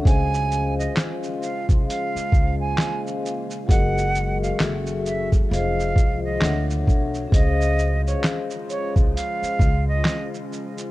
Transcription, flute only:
X:1
M:4/4
L:1/16
Q:"Swing 16ths" 1/4=66
K:Db
V:1 name="Flute"
a3 e z2 f z f3 a2 z3 | g3 f z2 _f z =f3 e2 z3 | e3 d z2 d z f3 e2 z3 |]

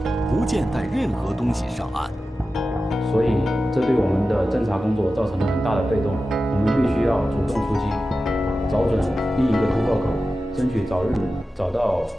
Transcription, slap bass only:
X:1
M:4/4
L:1/16
Q:"Swing 16ths" 1/4=84
K:B
V:1 name="Slap bass" clef=bass
G,,,2 G,,,3 z A,,,2 A,,,2 z3 G,,, F,,, G,,, | B,,,2 B,,,3 z A,,,2 B,,,2 z4 C,,2 | C,,2 C,,3 z E,,2 C,,2 z3 C,, F,,, E,,, | F,,,2 F,,,3 z E,,,2 F,,,2 z4 F,,,2 |]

